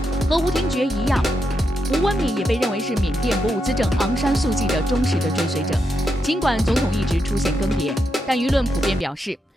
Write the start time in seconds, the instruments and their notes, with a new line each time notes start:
Already playing: detuned saw bass F#1, ambient pad C#4 F#4 C#5
0.04 snare, closed hi-hat
0.12 snare, closed hi-hat, tambourine
0.21 detuned saw bass F#1, ambient pad F#5, kick, closed hi-hat, tambourine
0.38 closed hi-hat, open hi-hat
0.47 tambourine
0.55 snare, closed hi-hat, tambourine
0.63 closed hi-hat
0.73 snare, closed hi-hat
0.90 detuned saw bass F#1, closed hi-hat, tambourine
1.06 kick, closed hi-hat, tambourine
1.16 kick, snare, tambourine
1.24 snare, closed hi-hat, tambourine
1.42 detuned saw bass F#1, closed hi-hat
1.50 snare, tambourine
1.59 kick, closed hi-hat, tambourine
1.68 tambourine
1.76 closed hi-hat
1.85 closed hi-hat, tambourine
1.93 detuned saw bass F#1, snare, closed hi-hat, tambourine
2.02 closed hi-hat
2.11 closed hi-hat
2.19 snare
2.28 closed hi-hat, tambourine
2.37 snare
2.45 kick, closed hi-hat, tambourine
2.54 tambourine
2.62 snare, closed hi-hat, tambourine
2.79 closed hi-hat
2.88 tambourine
2.96 detuned saw bass F#1, kick, closed hi-hat, tambourine
3.14 closed hi-hat, open hi-hat
3.23 tambourine
3.31 snare, closed hi-hat, tambourine
3.40 closed hi-hat
3.48 snare, closed hi-hat
3.66 detuned saw bass F#1, closed hi-hat, tambourine
3.83 kick, closed hi-hat, tambourine
3.92 kick, snare, tambourine
4.00 snare, closed hi-hat, tambourine
4.17 detuned saw bass F#1, snare, closed hi-hat
4.26 snare, closed hi-hat, tambourine
4.35 kick, snare, closed hi-hat, tambourine
4.43 snare, closed hi-hat, tambourine
4.52 closed hi-hat
4.61 closed hi-hat, tambourine
4.69 detuned saw bass F#1, snare, closed hi-hat, tambourine
4.78 closed hi-hat
4.86 closed hi-hat, open hi-hat
4.95 snare
5.04 detuned saw bass F#2, closed hi-hat, tambourine
5.12 snare
5.21 closed hi-hat, open hi-hat, tambourine
5.30 tambourine
5.38 snare, closed hi-hat, tambourine
5.55 closed hi-hat, tambourine
5.64 tambourine
5.73 detuned saw bass F#1, ambient pad E4 C#5, kick, closed hi-hat, crash, tambourine
5.89 closed hi-hat, open hi-hat
5.99 tambourine
6.07 snare, closed hi-hat, tambourine
6.16 closed hi-hat
6.24 snare, closed hi-hat
6.42 detuned saw bass F#1, closed hi-hat, tambourine
6.59 kick, closed hi-hat, tambourine
6.68 kick, snare, tambourine
6.76 snare, closed hi-hat, tambourine
6.93 detuned saw bass F#1, closed hi-hat
7.02 snare, tambourine
7.10 kick, closed hi-hat, tambourine
7.19 tambourine
7.28 closed hi-hat
7.37 closed hi-hat, tambourine
7.45 detuned saw bass F#1, snare, closed hi-hat, tambourine
7.54 closed hi-hat
7.62 closed hi-hat
7.71 snare
7.80 closed hi-hat, tambourine
7.88 snare
7.97 kick, closed hi-hat, tambourine
8.06 tambourine
8.14 snare, closed hi-hat, tambourine
8.31 closed hi-hat
8.40 tambourine
8.49 detuned saw bass F#1, kick, closed hi-hat, tambourine
8.66 closed hi-hat, open hi-hat
8.75 tambourine
8.83 snare, closed hi-hat, tambourine
8.92 closed hi-hat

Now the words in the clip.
和吴廷觉一样，吴温敏也被认为是缅甸国务资政昂山素季的忠实的追随者。尽管总统一直出现更迭，但舆论普遍表示，